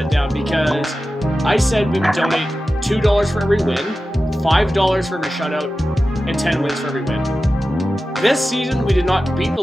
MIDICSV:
0, 0, Header, 1, 6, 480
1, 0, Start_track
1, 0, Tempo, 731707
1, 1038, Time_signature, 4, 2, 24, 8
1, 6281, End_track
2, 0, Start_track
2, 0, Title_t, "Flugelhorn"
2, 0, Program_c, 0, 56
2, 317, Note_on_c, 0, 63, 100
2, 605, Note_off_c, 0, 63, 0
2, 798, Note_on_c, 0, 63, 93
2, 1032, Note_off_c, 0, 63, 0
2, 1036, Note_on_c, 0, 60, 87
2, 1114, Note_off_c, 0, 60, 0
2, 1154, Note_on_c, 0, 60, 73
2, 1232, Note_off_c, 0, 60, 0
2, 4158, Note_on_c, 0, 63, 98
2, 4446, Note_off_c, 0, 63, 0
2, 4637, Note_on_c, 0, 63, 96
2, 4926, Note_off_c, 0, 63, 0
2, 5356, Note_on_c, 0, 60, 93
2, 5645, Note_off_c, 0, 60, 0
2, 6078, Note_on_c, 0, 60, 102
2, 6281, Note_off_c, 0, 60, 0
2, 6281, End_track
3, 0, Start_track
3, 0, Title_t, "Analog polysynth"
3, 0, Program_c, 1, 90
3, 0, Control_c, 1, 64, 127
3, 0, Note_on_c, 1, 53, 81
3, 0, Note_on_c, 1, 60, 77
3, 0, Note_on_c, 1, 61, 73
3, 0, Note_on_c, 1, 67, 94
3, 67, Note_on_c, 1, 49, 86
3, 73, Note_on_c, 1, 58, 81
3, 80, Note_off_c, 1, 60, 0
3, 80, Note_on_c, 1, 60, 75
3, 85, Control_c, 1, 64, 0
3, 87, Note_off_c, 1, 67, 0
3, 87, Note_on_c, 1, 68, 96
3, 90, Note_off_c, 1, 61, 0
3, 91, Note_off_c, 1, 53, 0
3, 215, Control_c, 1, 64, 127
3, 745, Note_off_c, 1, 49, 0
3, 748, Note_off_c, 1, 58, 0
3, 751, Note_off_c, 1, 60, 0
3, 754, Note_off_c, 1, 68, 0
3, 788, Note_on_c, 1, 51, 97
3, 794, Note_on_c, 1, 58, 86
3, 801, Note_on_c, 1, 60, 85
3, 805, Control_c, 1, 64, 0
3, 807, Note_on_c, 1, 67, 102
3, 922, Control_c, 1, 64, 127
3, 1945, Note_off_c, 1, 51, 0
3, 1948, Note_off_c, 1, 58, 0
3, 1952, Note_off_c, 1, 60, 0
3, 1954, Note_off_c, 1, 67, 0
3, 1988, Note_on_c, 1, 53, 82
3, 1994, Note_on_c, 1, 56, 78
3, 2001, Note_on_c, 1, 63, 76
3, 2006, Control_c, 1, 64, 0
3, 2007, Note_on_c, 1, 67, 96
3, 2117, Control_c, 1, 64, 127
3, 2905, Note_off_c, 1, 53, 0
3, 2908, Note_off_c, 1, 56, 0
3, 2912, Note_off_c, 1, 63, 0
3, 2914, Note_off_c, 1, 67, 0
3, 2947, Note_on_c, 1, 53, 85
3, 2954, Note_on_c, 1, 60, 78
3, 2960, Note_on_c, 1, 61, 76
3, 2966, Note_on_c, 1, 67, 89
3, 2967, Control_c, 1, 64, 0
3, 3072, Control_c, 1, 64, 127
3, 3865, Note_off_c, 1, 53, 0
3, 3868, Note_off_c, 1, 60, 0
3, 3871, Note_off_c, 1, 61, 0
3, 3874, Note_off_c, 1, 67, 0
3, 3908, Note_on_c, 1, 49, 83
3, 3915, Note_on_c, 1, 58, 75
3, 3921, Note_on_c, 1, 60, 76
3, 3927, Control_c, 1, 64, 0
3, 3928, Note_on_c, 1, 68, 91
3, 4024, Control_c, 1, 64, 127
3, 4585, Note_off_c, 1, 49, 0
3, 4588, Note_off_c, 1, 58, 0
3, 4591, Note_off_c, 1, 60, 0
3, 4595, Note_off_c, 1, 68, 0
3, 4629, Note_on_c, 1, 51, 97
3, 4635, Note_on_c, 1, 58, 88
3, 4641, Note_on_c, 1, 60, 84
3, 4647, Control_c, 1, 64, 0
3, 4647, Note_on_c, 1, 67, 103
3, 4772, Control_c, 1, 64, 127
3, 5785, Note_off_c, 1, 51, 0
3, 5788, Note_off_c, 1, 58, 0
3, 5791, Note_off_c, 1, 60, 0
3, 5795, Note_off_c, 1, 67, 0
3, 5829, Note_on_c, 1, 53, 81
3, 5836, Note_on_c, 1, 56, 77
3, 5842, Note_on_c, 1, 63, 77
3, 5846, Control_c, 1, 64, 0
3, 5849, Note_on_c, 1, 67, 94
3, 5970, Control_c, 1, 64, 127
3, 6281, Note_off_c, 1, 53, 0
3, 6281, Note_off_c, 1, 56, 0
3, 6281, Note_off_c, 1, 63, 0
3, 6281, Note_off_c, 1, 67, 0
3, 6281, End_track
4, 0, Start_track
4, 0, Title_t, "Fretless electric bass"
4, 0, Program_c, 2, 35
4, 198, Note_on_c, 2, 37, 100
4, 438, Note_on_c, 2, 49, 102
4, 448, Note_off_c, 2, 37, 0
4, 533, Note_off_c, 2, 49, 0
4, 796, Note_on_c, 2, 36, 81
4, 988, Note_off_c, 2, 36, 0
4, 1038, Note_on_c, 2, 36, 94
4, 1276, Note_off_c, 2, 36, 0
4, 1276, Note_on_c, 2, 43, 94
4, 1373, Note_off_c, 2, 43, 0
4, 1877, Note_on_c, 2, 36, 91
4, 1973, Note_off_c, 2, 36, 0
4, 2118, Note_on_c, 2, 29, 97
4, 2358, Note_on_c, 2, 41, 107
4, 2368, Note_off_c, 2, 29, 0
4, 2453, Note_off_c, 2, 41, 0
4, 2719, Note_on_c, 2, 39, 78
4, 2909, Note_off_c, 2, 39, 0
4, 2959, Note_on_c, 2, 39, 99
4, 3198, Note_off_c, 2, 39, 0
4, 3198, Note_on_c, 2, 34, 93
4, 3294, Note_off_c, 2, 34, 0
4, 3799, Note_on_c, 2, 39, 97
4, 3894, Note_off_c, 2, 39, 0
4, 4038, Note_on_c, 2, 37, 98
4, 4278, Note_on_c, 2, 49, 107
4, 4288, Note_off_c, 2, 37, 0
4, 4373, Note_off_c, 2, 49, 0
4, 4638, Note_on_c, 2, 36, 84
4, 4829, Note_off_c, 2, 36, 0
4, 4879, Note_on_c, 2, 36, 101
4, 5119, Note_off_c, 2, 36, 0
4, 5119, Note_on_c, 2, 43, 97
4, 5214, Note_off_c, 2, 43, 0
4, 5719, Note_on_c, 2, 36, 93
4, 5814, Note_off_c, 2, 36, 0
4, 5959, Note_on_c, 2, 29, 96
4, 6199, Note_on_c, 2, 41, 104
4, 6209, Note_off_c, 2, 29, 0
4, 6281, Note_off_c, 2, 41, 0
4, 6281, End_track
5, 0, Start_track
5, 0, Title_t, "Muted fretless electric bass strokes"
5, 78, Note_on_c, 9, 29, 45
5, 143, Note_off_c, 9, 29, 0
5, 3919, Note_on_c, 9, 29, 44
5, 3984, Note_off_c, 9, 29, 0
5, 6281, End_track
6, 0, Start_track
6, 0, Title_t, "Drums"
6, 78, Note_on_c, 9, 36, 127
6, 78, Note_on_c, 9, 42, 85
6, 78, Note_on_c, 9, 69, 47
6, 143, Note_off_c, 9, 36, 0
6, 143, Note_off_c, 9, 42, 0
6, 143, Note_off_c, 9, 69, 0
6, 199, Note_on_c, 9, 42, 37
6, 199, Note_on_c, 9, 69, 28
6, 265, Note_off_c, 9, 42, 0
6, 265, Note_off_c, 9, 69, 0
6, 318, Note_on_c, 9, 42, 85
6, 383, Note_off_c, 9, 42, 0
6, 438, Note_on_c, 9, 42, 50
6, 438, Note_on_c, 9, 69, 50
6, 504, Note_off_c, 9, 42, 0
6, 504, Note_off_c, 9, 69, 0
6, 557, Note_on_c, 9, 39, 127
6, 557, Note_on_c, 9, 42, 89
6, 557, Note_on_c, 9, 69, 49
6, 623, Note_off_c, 9, 39, 0
6, 623, Note_off_c, 9, 42, 0
6, 623, Note_off_c, 9, 69, 0
6, 678, Note_on_c, 9, 42, 37
6, 678, Note_on_c, 9, 69, 26
6, 744, Note_off_c, 9, 42, 0
6, 744, Note_off_c, 9, 69, 0
6, 797, Note_on_c, 9, 42, 80
6, 863, Note_off_c, 9, 42, 0
6, 917, Note_on_c, 9, 42, 58
6, 917, Note_on_c, 9, 69, 54
6, 983, Note_off_c, 9, 42, 0
6, 983, Note_off_c, 9, 69, 0
6, 1037, Note_on_c, 9, 42, 76
6, 1037, Note_on_c, 9, 69, 45
6, 1038, Note_on_c, 9, 36, 122
6, 1103, Note_off_c, 9, 42, 0
6, 1103, Note_off_c, 9, 69, 0
6, 1104, Note_off_c, 9, 36, 0
6, 1158, Note_on_c, 9, 42, 35
6, 1158, Note_on_c, 9, 69, 24
6, 1223, Note_off_c, 9, 42, 0
6, 1223, Note_off_c, 9, 69, 0
6, 1278, Note_on_c, 9, 42, 79
6, 1343, Note_off_c, 9, 42, 0
6, 1398, Note_on_c, 9, 42, 50
6, 1398, Note_on_c, 9, 69, 49
6, 1464, Note_off_c, 9, 42, 0
6, 1464, Note_off_c, 9, 69, 0
6, 1517, Note_on_c, 9, 39, 127
6, 1517, Note_on_c, 9, 42, 79
6, 1517, Note_on_c, 9, 69, 44
6, 1583, Note_off_c, 9, 39, 0
6, 1583, Note_off_c, 9, 42, 0
6, 1583, Note_off_c, 9, 69, 0
6, 1638, Note_on_c, 9, 42, 37
6, 1638, Note_on_c, 9, 69, 27
6, 1704, Note_off_c, 9, 42, 0
6, 1704, Note_off_c, 9, 69, 0
6, 1756, Note_on_c, 9, 42, 80
6, 1758, Note_on_c, 9, 36, 65
6, 1822, Note_off_c, 9, 42, 0
6, 1824, Note_off_c, 9, 36, 0
6, 1878, Note_on_c, 9, 42, 55
6, 1878, Note_on_c, 9, 69, 53
6, 1943, Note_off_c, 9, 42, 0
6, 1943, Note_off_c, 9, 69, 0
6, 1996, Note_on_c, 9, 42, 82
6, 1996, Note_on_c, 9, 69, 46
6, 1998, Note_on_c, 9, 36, 123
6, 2062, Note_off_c, 9, 42, 0
6, 2062, Note_off_c, 9, 69, 0
6, 2064, Note_off_c, 9, 36, 0
6, 2117, Note_on_c, 9, 42, 35
6, 2117, Note_on_c, 9, 69, 26
6, 2183, Note_off_c, 9, 42, 0
6, 2183, Note_off_c, 9, 69, 0
6, 2237, Note_on_c, 9, 42, 77
6, 2302, Note_off_c, 9, 42, 0
6, 2357, Note_on_c, 9, 42, 51
6, 2357, Note_on_c, 9, 69, 51
6, 2423, Note_off_c, 9, 42, 0
6, 2423, Note_off_c, 9, 69, 0
6, 2476, Note_on_c, 9, 39, 123
6, 2476, Note_on_c, 9, 42, 77
6, 2476, Note_on_c, 9, 69, 46
6, 2541, Note_off_c, 9, 39, 0
6, 2541, Note_off_c, 9, 42, 0
6, 2541, Note_off_c, 9, 69, 0
6, 2597, Note_on_c, 9, 42, 37
6, 2597, Note_on_c, 9, 69, 28
6, 2662, Note_off_c, 9, 42, 0
6, 2662, Note_off_c, 9, 69, 0
6, 2716, Note_on_c, 9, 42, 75
6, 2719, Note_on_c, 9, 36, 63
6, 2782, Note_off_c, 9, 42, 0
6, 2784, Note_off_c, 9, 36, 0
6, 2838, Note_on_c, 9, 42, 53
6, 2838, Note_on_c, 9, 69, 51
6, 2903, Note_off_c, 9, 42, 0
6, 2903, Note_off_c, 9, 69, 0
6, 2957, Note_on_c, 9, 42, 80
6, 2957, Note_on_c, 9, 69, 48
6, 2959, Note_on_c, 9, 36, 123
6, 3023, Note_off_c, 9, 42, 0
6, 3023, Note_off_c, 9, 69, 0
6, 3024, Note_off_c, 9, 36, 0
6, 3077, Note_on_c, 9, 42, 34
6, 3077, Note_on_c, 9, 69, 27
6, 3143, Note_off_c, 9, 42, 0
6, 3143, Note_off_c, 9, 69, 0
6, 3197, Note_on_c, 9, 42, 73
6, 3263, Note_off_c, 9, 42, 0
6, 3318, Note_on_c, 9, 42, 49
6, 3318, Note_on_c, 9, 69, 52
6, 3383, Note_off_c, 9, 42, 0
6, 3383, Note_off_c, 9, 69, 0
6, 3438, Note_on_c, 9, 39, 121
6, 3438, Note_on_c, 9, 42, 72
6, 3438, Note_on_c, 9, 69, 47
6, 3504, Note_off_c, 9, 39, 0
6, 3504, Note_off_c, 9, 42, 0
6, 3504, Note_off_c, 9, 69, 0
6, 3559, Note_on_c, 9, 42, 36
6, 3559, Note_on_c, 9, 69, 28
6, 3624, Note_off_c, 9, 42, 0
6, 3624, Note_off_c, 9, 69, 0
6, 3678, Note_on_c, 9, 42, 78
6, 3744, Note_off_c, 9, 42, 0
6, 3799, Note_on_c, 9, 42, 52
6, 3799, Note_on_c, 9, 69, 53
6, 3864, Note_off_c, 9, 42, 0
6, 3864, Note_off_c, 9, 69, 0
6, 3919, Note_on_c, 9, 36, 121
6, 3919, Note_on_c, 9, 42, 81
6, 3919, Note_on_c, 9, 69, 46
6, 3984, Note_off_c, 9, 36, 0
6, 3984, Note_off_c, 9, 42, 0
6, 3984, Note_off_c, 9, 69, 0
6, 4039, Note_on_c, 9, 42, 33
6, 4039, Note_on_c, 9, 69, 26
6, 4105, Note_off_c, 9, 42, 0
6, 4105, Note_off_c, 9, 69, 0
6, 4159, Note_on_c, 9, 42, 79
6, 4224, Note_off_c, 9, 42, 0
6, 4278, Note_on_c, 9, 42, 50
6, 4278, Note_on_c, 9, 69, 53
6, 4344, Note_off_c, 9, 42, 0
6, 4344, Note_off_c, 9, 69, 0
6, 4397, Note_on_c, 9, 39, 125
6, 4397, Note_on_c, 9, 42, 78
6, 4397, Note_on_c, 9, 69, 44
6, 4463, Note_off_c, 9, 39, 0
6, 4463, Note_off_c, 9, 42, 0
6, 4463, Note_off_c, 9, 69, 0
6, 4519, Note_on_c, 9, 42, 37
6, 4519, Note_on_c, 9, 69, 27
6, 4584, Note_off_c, 9, 42, 0
6, 4584, Note_off_c, 9, 69, 0
6, 4637, Note_on_c, 9, 42, 77
6, 4703, Note_off_c, 9, 42, 0
6, 4757, Note_on_c, 9, 42, 52
6, 4757, Note_on_c, 9, 69, 53
6, 4823, Note_off_c, 9, 42, 0
6, 4823, Note_off_c, 9, 69, 0
6, 4878, Note_on_c, 9, 42, 78
6, 4878, Note_on_c, 9, 69, 46
6, 4879, Note_on_c, 9, 36, 114
6, 4943, Note_off_c, 9, 42, 0
6, 4943, Note_off_c, 9, 69, 0
6, 4945, Note_off_c, 9, 36, 0
6, 4998, Note_on_c, 9, 42, 35
6, 4998, Note_on_c, 9, 69, 27
6, 5064, Note_off_c, 9, 42, 0
6, 5064, Note_off_c, 9, 69, 0
6, 5117, Note_on_c, 9, 42, 73
6, 5183, Note_off_c, 9, 42, 0
6, 5237, Note_on_c, 9, 42, 49
6, 5237, Note_on_c, 9, 69, 54
6, 5303, Note_off_c, 9, 42, 0
6, 5303, Note_off_c, 9, 69, 0
6, 5357, Note_on_c, 9, 39, 116
6, 5357, Note_on_c, 9, 42, 77
6, 5357, Note_on_c, 9, 69, 48
6, 5422, Note_off_c, 9, 39, 0
6, 5422, Note_off_c, 9, 42, 0
6, 5422, Note_off_c, 9, 69, 0
6, 5477, Note_on_c, 9, 42, 35
6, 5477, Note_on_c, 9, 69, 28
6, 5542, Note_off_c, 9, 42, 0
6, 5542, Note_off_c, 9, 69, 0
6, 5597, Note_on_c, 9, 42, 78
6, 5662, Note_off_c, 9, 42, 0
6, 5717, Note_on_c, 9, 42, 51
6, 5717, Note_on_c, 9, 69, 56
6, 5782, Note_off_c, 9, 42, 0
6, 5782, Note_off_c, 9, 69, 0
6, 5836, Note_on_c, 9, 42, 77
6, 5836, Note_on_c, 9, 69, 48
6, 5839, Note_on_c, 9, 36, 113
6, 5901, Note_off_c, 9, 42, 0
6, 5901, Note_off_c, 9, 69, 0
6, 5904, Note_off_c, 9, 36, 0
6, 5956, Note_on_c, 9, 42, 35
6, 5956, Note_on_c, 9, 69, 28
6, 6022, Note_off_c, 9, 42, 0
6, 6022, Note_off_c, 9, 69, 0
6, 6076, Note_on_c, 9, 42, 81
6, 6142, Note_off_c, 9, 42, 0
6, 6198, Note_on_c, 9, 42, 49
6, 6198, Note_on_c, 9, 69, 53
6, 6264, Note_off_c, 9, 42, 0
6, 6264, Note_off_c, 9, 69, 0
6, 6281, End_track
0, 0, End_of_file